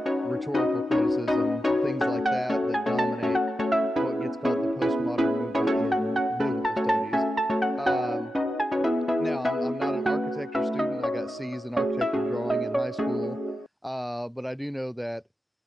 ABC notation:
X:1
M:4/4
L:1/16
Q:1/4=123
K:F#dor
V:1 name="Synth pluck"
d4 z12 | f2 f4 g2 a3 f3 e2- | e4 z12 | f2 f4 a2 a2 g2 a2 f2 |
f6 g8 z2 | z2 f4 e2 d2 c6 | c2 e4 d2 c6 z2 |]
V:2 name="Analog polysynth"
[CDFBc]3 z [CDFBd]2 z [CDFBc]2 z [CDFBd]2 z [CDFBc]2 z | [A,CFAc]3 z [A,CFAc]2 z [A,CFAc]2 z [A,CFAc]2 z [A,CFAc]2 z | [B,CEGB]3 z [B,CEGc]2 z [B,CEGB]2 z [B,CEGB]2 z [B,CEGc] [A,CFAc]2- | [A,CFAc]3 z [A,CFAB]2 z [A,CFAc]2 z [A,CFAe]2 z [A,CFAc]2 z |
[CDFBc]3 z [CDFBd]2 z [CDFBc] [B,EGBe]2 [B,EGBe]2 z [B,EGBe]2 z | [A,CFG] z [A,CFB]3 z [A,CFB]6 z4 | [A,CFG]2 z [A,CFG]4- [A,CFG] z2 [A,CFG]4 z2 |]